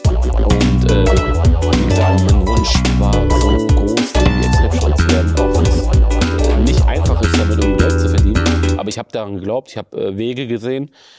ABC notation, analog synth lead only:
X:1
M:4/4
L:1/16
Q:"Swing 16ths" 1/4=107
K:Bm
V:1 name="Analog synth lead"
z6 z e e z4 a a z | z b b z4 b b z4 a3 | z16 | z16 |]